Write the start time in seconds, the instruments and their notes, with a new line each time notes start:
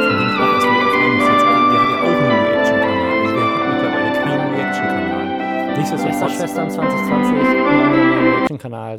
Already playing: grand piano F2 A3 D4 A4, violin C5 F6
0.10 grand piano G2, cello B2, violin B4 E6
0.38 grand piano B3 D4 G4, violin D6
0.64 violin B5
0.80 violin D6
0.93 grand piano B3 D4 G4, violin C6
1.19 grand piano D2, violin D5 D6
1.47 grand piano B3 D4 G4, violin F5
1.75 violin E5
2.02 grand piano B3 D4 G4, violin D5
2.29 grand piano A2, cello C3, violin B5
2.56 grand piano A3 C4 E4, violin A5
2.83 violin C5 B5
3.09 grand piano A3 C4 E4, violin C6
3.25 violin E6
3.37 grand piano A2, violin D5 D6
3.64 grand piano F#3 C4 D4, violin F#5
3.93 violin A5
4.23 grand piano F#3 C4 D4, violin F#5
4.38 violin G5
4.52 grand piano G2, violin E5 F#5
4.82 grand piano G3 C4 E4
5.11 violin G5
5.40 grand piano G3 C4 E4, violin E5
5.68 grand piano G2, cello B2, violin D5
5.97 grand piano G3 B3 D4, violin F5
6.27 violin E5
6.55 grand piano G3 B3 D4, violin F5
6.82 grand piano C2, cello C4, violin C6
6.96 grand piano G2
7.09 grand piano G3, cello B3, violin B5
7.24 grand piano C4
7.37 cello C4, grand piano E4, violin C6
7.52 grand piano G4
7.65 cello D4, grand piano C5, violin D6
7.80 grand piano E5
7.92 cello E4, violin G4 E6, grand piano C5
8.07 grand piano E4
8.19 cello C4, grand piano C4, violin C6
8.34 grand piano G3